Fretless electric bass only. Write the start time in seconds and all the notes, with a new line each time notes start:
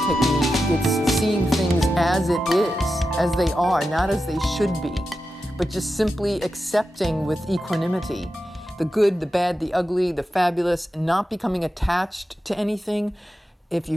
0.21 B1
0.54 G1
0.87 muted fretless electric bass stroke
1.08 A1
1.19 muted fretless electric bass stroke
1.40 B1
1.52 E2
1.83 D2
2.38 muted fretless electric bass stroke
2.82 D2
3.48 C2
4.12 C2
4.98 muted fretless electric bass stroke
5.44 C2
6.09 C2
7.06 F1
7.59 muted fretless electric bass stroke
8.03 F1
8.70 E1
9.36 E1
10.20 muted fretless electric bass stroke
10.66 G1
11.31 G1
11.65 muted fretless electric bass stroke
11.83 E1
11.96 E2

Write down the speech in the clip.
technique it's seeing things as it is as they are not as they should be but just simply accepting with equanimity the good the bad the ugly the fabulous not becoming attached to anything if you